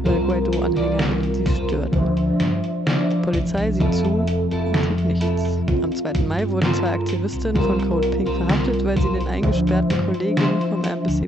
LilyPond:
<<
  \new Staff \with { instrumentName = "Clean electric guitar" } { \time 4/4 \key c \mixolydian \tempo 4 = 64 <f' bes' c''>16 r8 <f' bes' d''>16 r8 <f' bes' c''>16 r4 r16 <e' f' d''>8 r8 | <e' f' a'>16 r8 <e' f' a'>16 r8 <e' f' a'>16 r4 r16 <f' a' bes' c''>8 r8 | <f' bes' c''>16 r8 <f' bes' c''>16 r8 <f' bes' c''>16 r4 r16 <e' f' c''>8 r8 | }
  \new Staff \with { instrumentName = "FM electric piano" } { \time 4/4 \key c \mixolydian <g c' f' bes'>2 <f d' c'' e''>2 | <f c' a' e''>2 <c' f'>2 | <g c' f' bes'>2 <f d' c'' e''>2 | }
  \new Staff \with { instrumentName = "Fingered electric bass" } { \clef bass \time 4/4 \key c \mixolydian c,8. c,4~ c,16 d,16 r16 g,16 r8. a,,16 c,16 | f,,8. f,,4~ f,,16 r8 g,4~ g,16 c,16~ | c,8. c,4~ c,16 d,16 r16 g,16 r4 d,16 | }
  \new DrumStaff \with { instrumentName = "Drums" } \drummode { \time 4/4 <hh bd>16 hh16 hh16 hh16 <hh sn>16 hh16 <hh bd>16 hh16 <hh bd>16 hh16 <hh sn>16 hh16 <hh sn>16 hh16 <hh bd>16 hh16 | <hh bd>16 hh16 hh16 hh16 <hh sn>16 hh16 hh16 hh16 <hh bd>16 hh16 <hh bd>16 hh16 <hh sn>16 hh16 hh16 hh16 | <hh bd>16 hh16 hh16 hh16 <hh sn>16 hh16 <hh bd>16 hh16 <hh bd>16 hh16 <hh sn>16 hh16 <hh sn>16 hh16 hh16 hh16 | }
>>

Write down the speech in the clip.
weil Guaido-AnhängerInnen sie störten. Die Polizei sieht zu und tut nichts. Am 2. Mai wurden zwei Aktivistinnen von Code Pink verhaftet, weil sie den eingesperrten Kolleginnen vom Embassy